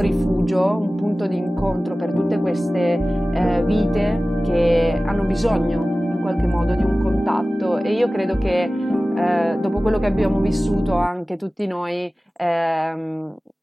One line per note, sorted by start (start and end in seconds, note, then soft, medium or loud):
0.03 0.42 D#1 loud
0.03 1.19 F3 medium
0.03 1.20 A#3 medium
0.03 1.20 D4 medium
0.03 1.21 D#4 medium
0.03 6.75 F4 medium
0.03 1.21 G4 medium
0.03 6.75 D5 medium
0.03 11.08 G5 medium
1.57 1.71 D1 medium
2.14 2.99 F3 medium
2.14 2.99 A#3 medium
2.14 3.00 D4 medium
2.14 3.01 D#4 medium
2.18 3.01 G4 medium
2.99 3.38 E1 medium
3.40 4.91 D#1 medium
3.40 4.57 F3 medium
3.40 4.58 A#3 medium
3.40 4.58 D4 medium
3.40 4.59 D#4 medium
3.44 4.59 A#4 medium
4.95 5.75 D#1 medium
5.51 6.37 F3 medium
5.51 6.37 A#3 medium
5.51 6.38 D4 medium
5.51 6.38 D#4 medium
5.56 6.39 F4 medium
6.37 6.76 A1 medium
6.78 7.18 G#1 loud
6.78 7.95 G#3 medium
6.78 7.96 A#3 medium
6.78 10.14 C4 medium
6.78 7.96 C4 medium
6.78 7.97 D#4 medium
6.78 10.14 A#4 medium
6.82 7.97 G4 medium
8.33 8.47 G1 medium
8.90 9.75 G#3 medium
8.90 9.76 A#3 medium
8.90 9.76 C4 medium
8.90 9.77 D#4 medium
8.90 9.77 G4 medium
9.75 10.14 E1 medium
10.16 11.08 D#1 loud
10.16 11.08 F3 medium
10.16 11.08 A#3 medium
10.16 11.08 D4 medium
10.16 11.08 D#4 medium
10.16 11.08 F4 medium
10.16 11.08 D5 medium
10.21 11.08 G4 medium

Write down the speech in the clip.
rifugio, un punto di incontro per tutte queste eh, vite che hanno bisogno in qualche modo di un contatto e io credo che eh, dopo quello che abbiamo vissuto anche tutti noi, ehm,